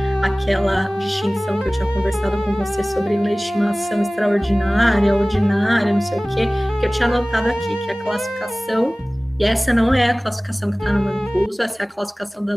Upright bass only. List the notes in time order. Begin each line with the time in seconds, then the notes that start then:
Already playing: C2
0.74 G2
1.66 C2
3.03 G2
4.42 C2
5.33 G2
6.24 C2
7.62 G2
8.99 C2
9.90 G2
10.82 C2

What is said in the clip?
aquela distinção que eu tinha conversado com você sobre legitimação extraordinária, ordinária, não sei o quê, que eu tinha anotado aqui, que a classificação, e essa não é a classificação que está no Mancuso, essa é a classificação da